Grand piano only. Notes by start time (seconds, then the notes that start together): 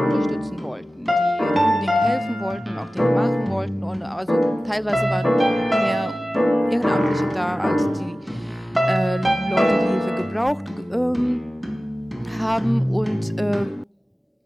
Already playing: D#3 G3 A3 D4
1.08 F5
1.39 D#3 G3 A3 D4
1.56 A5
1.88 F5
2.98 E3 A3 A#3 D4
4.28 E3 A3 A#3 D4
4.93 E5
5.24 E3 A3 A#3 D4
5.40 G5
5.72 E5
6.35 E3 A3 A#3 D4
6.84 D#3 G3 A3 D4
7.63 D#3 G3 A3 D4
8.76 E5
9.25 G5
9.56 E3 A3 A#3 D4 E5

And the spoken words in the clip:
unterstützen wollten, die unbedingt helfen wollten, auch Dinge machen wollten und also teilweise waren mehr Ehrenamtliche da als die äh, Leute, die Hilfe gebraucht ähm, haben und äh,